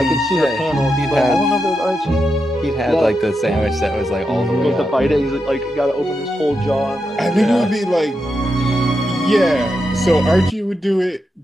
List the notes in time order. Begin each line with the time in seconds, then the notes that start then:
Already playing: C#2 C#3 C#4 A#5
0.29 D#4
0.74 C#2 C#3 E4 G#5
1.19 C#4
1.65 E4
2.09 D#2 D#3 G#4 C#5
2.56 B4
3.49 D#2 D#3 G4 G5
3.98 A#4
4.99 G#1 G#2 G#4 B4
6.00 F#3 F#5
6.51 G#1 G#2 G#3 B4 G#5
7.05 A#4
7.63 G#4
8.17 B1 B2 B3 C#4 D#5 C#6
8.43 D#4
8.67 F#4
8.89 D#4
9.12 B3
9.33 D#4
9.54 F#1 F#2 B3 F#4 B5
9.77 D#4
9.99 B3
10.19 D#4
10.42 F#4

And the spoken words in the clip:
I could see yeah, the panels, but have... I don't know if it was Archie. He'd had Yeah. like the sandwich that was like all the Mhm. way goes to up. bite it. He's like, got to open his whole jaw. And like, I think it would be like, yeah. So Archie would do it.